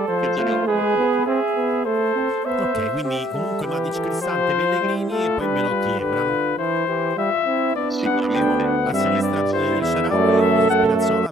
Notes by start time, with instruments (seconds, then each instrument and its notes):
Already playing: flugelhorn A4
0.08 trombone F3, cornet C5
0.38 trombone A3, flugelhorn F4
0.67 trombone G#3, flugelhorn G#4, cornet B4
0.97 trombone B3
1.26 trombone C4, flugelhorn G#4, cornet E5
1.56 trombone B3
1.85 trombone A3, flugelhorn A4, cornet C5
2.15 trombone C4
2.45 trombone B3, flugelhorn C5, cornet E5
2.74 trombone A3
3.03 trombone C4, flugelhorn G4, cornet E5
3.34 trombone G3, flugelhorn A4
3.62 trombone E3, cornet G4, flugelhorn B4
3.92 trombone E3, flugelhorn A4
4.21 trombone F3, flugelhorn G4, cornet C5
4.52 flugelhorn F4
4.81 trombone G3, flugelhorn E4
5.10 trombone A3, flugelhorn F4, cornet A4
5.40 trombone G3, flugelhorn D4, cornet B4
5.69 trombone G3, flugelhorn F4
5.99 trombone D3, flugelhorn G4, cornet B4
6.29 flugelhorn F4
6.57 trombone E3, flugelhorn E4, cornet C5
6.87 trombone E3, flugelhorn G4
7.17 trombone G3, flugelhorn F4, cornet E5
7.46 trombone C4, flugelhorn E4
7.75 trombone B3, flugelhorn D4, cornet D5
8.06 cornet F#5
8.34 tuba D2, cornet G5
8.64 cornet F#5
8.93 tuba G2, trombone G3, flugelhorn C4, cornet E5
9.23 cornet D5
9.52 flugelhorn E4, cornet C5
9.82 tuba E2, cornet E5
10.10 tuba F#2, trombone A3, flugelhorn A4, cornet D5
10.40 cornet E5
10.70 tuba F#2, trombone A3, cornet F#5
10.99 cornet E5